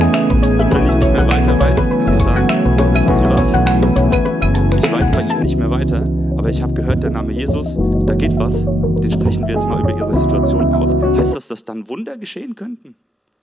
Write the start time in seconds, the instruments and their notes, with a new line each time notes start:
Already playing: analog synth pad C#3 A3 B3 D#4 G#4, tine electric piano C#4 G#4, synth texture G#5
0.00 tine electric piano E3 A3 B3 C#4 G#4, synth pluck G#5, finger snap, shaker
0.13 synth pluck E5, finger snap, high bongo, shaker
0.30 fretless electric bass A1, synth pluck B4, kick, high conga
0.42 synth pluck C#5, closed hi-hat, shaker
0.59 synth pluck E5, shaker
0.70 fretless electric bass B1, tine electric piano E3 A3 B3 C#4, analog synth pad F#3 E4, synth pluck B4, kick, high bongo, shaker
0.75 tine electric piano F#4
0.89 synth pluck E5
1.02 synth pluck C#5, kick, closed hi-hat, shaker
1.18 fretless electric bass B1, synth pluck F#5, high bongo, high conga, shaker
1.31 synth pluck F#5, finger snap, shaker
1.48 synth pluck B4
1.60 fretless electric bass B1, synth pluck C#5, closed hi-hat, shaker
1.77 synth pluck B4, kick, high bongo, high conga, shaker
1.91 synth pluck B4, shaker
2.07 fretless electric bass F#1, synth pluck E5
2.20 synth pluck C#6, kick, closed hi-hat, high bongo, shaker
2.34 tine electric piano E3 A3 B3 C#4, synth pluck F#5, shaker
2.38 tine electric piano F#4
2.49 synth pluck E5, finger snap, shaker
2.65 fretless electric bass B1, synth pluck B4
2.78 synth pluck C#5, closed hi-hat, high bongo, shaker
2.95 synth pluck E5, claves, shaker
3.06 fretless electric bass B1, tine electric piano E3 A3 B3 C#4, synth pluck B4, kick, shaker
3.10 tine electric piano F#4
3.25 synth pluck E5, high bongo
3.37 synth pluck C#5, kick, closed hi-hat, shaker
3.54 fretless electric bass B1, synth pluck F#5, high conga, shaker
3.66 synth pluck F#5, finger snap, shaker
3.83 synth pluck B4, high bongo
3.96 fretless electric bass B1, synth pluck C#5, closed hi-hat, shaker
4.12 synth pluck B4, kick, high conga, claves, shaker
4.25 synth pluck B4, high bongo, shaker
4.42 fretless electric bass F#1, synth pluck E5, claves
4.54 synth pluck A5, closed hi-hat, shaker
4.72 synth pluck B4, finger snap, shaker
4.83 synth pluck E5, finger snap, high bongo, shaker
5.00 fretless electric bass B1, synth pluck F#5, kick, high conga
5.13 synth pluck E5, closed hi-hat, low conga, shaker
5.30 synth pluck A5, high bongo, shaker
5.40 fretless electric bass C#2, analog synth pad C#3 E3 B3 F#4 D#5, tine electric piano E3 B3 C#4 D#5, nylon-string guitar E4, crash, high bongo
5.44 tine electric piano F#4
5.60 synth pluck D#5
5.72 synth pluck C#5
5.89 synth pluck E5, high conga
6.01 synth pluck E5, high bongo
6.18 synth pluck B4
6.31 synth pluck C#5
6.47 synth pluck B4, high bongo, high conga
6.61 synth pluck B4
6.78 synth pluck D#5
6.89 synth pluck B5, low conga
7.06 synth pluck E5, high bongo
7.19 synth pluck D#5
7.36 synth pluck B4
7.48 synth pluck C#5, high bongo, low conga
7.66 synth pluck D#5
7.75 fretless electric bass F#1, tine electric piano E3 G#3 A#3 D#4, analog synth pad G#3 A#3, synth pluck A#4
7.80 tine electric piano F#4
7.95 synth pluck D#5
8.07 synth pluck C#5, high bongo
8.24 synth pluck E5, high conga
8.37 synth pluck E5
8.54 synth pluck A#4, high bongo
8.67 synth pluck C#5
8.83 synth pluck A#4, high conga
8.96 synth pluck A#4
9.12 synth pluck D#5, high bongo
9.25 synth pluck A#5, low conga
9.43 synth pluck E5
9.54 nylon-string guitar G#4, synth pluck D#5, high bongo
9.72 synth pluck A#4, high conga
9.84 synth pluck C#5, low conga
10.01 synth pluck D#5
10.11 fretless electric bass C#2, tine electric piano E3 B3 C#4 D#5, analog synth pad B3 C#4 F#4 D#5, synth pluck B4, high bongo
10.15 nylon-string guitar E4, tine electric piano F#4
10.31 synth pluck D#5
10.43 synth pluck C#5
10.59 synth pluck E5, high bongo, high conga
10.73 synth pluck E5
10.90 synth pluck B4
11.02 nylon-string guitar F#4, synth pluck C#5
11.18 synth pluck B4, high bongo, high conga
11.32 synth pluck B4, nylon-string guitar B4